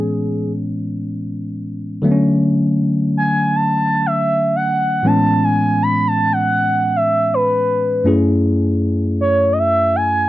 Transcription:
Already playing: A2 E3 G#3 B3 C#4 G#4
2.02 D3 F#3 A3 B3
2.11 C#4
3.17 G#5
3.56 A5
4.06 E5
4.56 F#5
5.03 A2 E3 G#3 B3 C#4 A5
5.44 G#5
5.83 B5
6.08 A5
6.33 F#5
6.96 E5
7.34 B4
8.04 F#2 A3 C#4 E4 G#4
9.21 C#5
9.53 D#5
9.59 E5
9.96 G#5

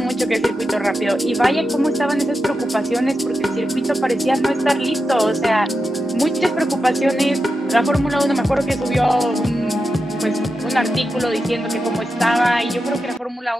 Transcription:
Already playing: C4 G4 A#4 D#5, riser
0.10 cabasa
0.20 D#4, cabasa
0.34 cabasa
0.44 cross-stick, cabasa
0.60 C4, cabasa
0.69 cross-stick, cabasa
0.84 F4, cabasa
0.95 C4, cabasa
1.10 cabasa
1.20 D#4, cabasa
1.34 C4, cabasa
1.44 G3, cross-stick, cabasa
1.70 A#3, cabasa
1.84 F4, cabasa
1.94 C4, cabasa
2.10 cabasa
2.20 D#4, cabasa
2.35 cabasa
2.44 cross-stick, cabasa
2.59 C4, cabasa
2.70 cabasa
2.84 F4, cabasa
2.94 C4, cabasa
3.09 cabasa
3.19 D#4, cabasa
3.34 C4, cabasa
3.44 G3, cross-stick, cabasa
3.70 A#3, cabasa
3.84 F4, cabasa
3.95 C4 C5, cabasa
4.10 cabasa
4.19 D#4, cabasa
4.35 cabasa
4.44 cross-stick, cabasa
4.59 C4, cabasa
4.69 cross-stick, cabasa
4.84 F4, cabasa
4.94 C4, cabasa
5.10 cabasa
5.19 D#4, cabasa
5.34 C4, cabasa
5.44 G3, cross-stick, cabasa
5.69 A#3, cabasa
5.84 F4, cabasa
5.94 C4, cabasa
6.09 cabasa
6.20 D#4, cabasa
6.35 cabasa
6.45 cross-stick, cabasa
6.59 C4, cabasa
6.70 cabasa
6.84 F4, cabasa
6.95 C4, cabasa
7.10 cabasa
7.19 G3, cabasa
7.34 F4, cabasa
7.44 D#4, cross-stick, cabasa
7.70 C4, cabasa
7.85 G3, cabasa
7.94 C4 F4 D#5 G#5, kick, mid tom, cabasa
8.10 cabasa
8.20 D#4, cabasa
8.35 cabasa
8.45 kick, mid tom, cabasa
8.59 C4, cabasa
8.70 kick, cabasa
8.84 F4, cabasa
8.94 C4, kick, mid tom, cabasa
9.10 cabasa
9.19 D#4, cabasa
9.34 D#4, cabasa
9.44 G3, kick, mid tom, cabasa
9.69 A#3, cabasa
9.84 F4, cabasa
9.94 C4, kick, mid tom, cabasa
10.10 cabasa
10.19 D#4, cabasa
10.35 cabasa
10.44 kick, mid tom, cabasa
10.59 C4, cabasa
10.70 cabasa
10.84 F4, cabasa
10.94 C4, kick, mid tom, cabasa
11.10 cabasa
11.20 D#4, kick, cabasa
11.34 D#4, cabasa
11.45 G3, kick, mid tom, cabasa
11.70 A#3, cabasa
11.84 F4, cabasa
11.94 C4, kick, mid tom, cabasa
12.10 cabasa
12.20 D#4, mid tom, cabasa
12.35 cabasa
12.45 kick, mid tom, cabasa
12.60 C4, cabasa
12.70 kick, mid tom, cabasa
12.85 F4, cabasa
12.95 C4, kick, mid tom, cabasa
13.10 cabasa

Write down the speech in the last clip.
mucho que es circuito rápido. Y vaya cómo estaban esas preocupaciones porque el circuito parecía no estar listo. O sea, muchas preocupaciones. La Fórmula 1 me acuerdo que subió un, pues, un artículo diciendo que cómo estaba y yo creo que la Fórmula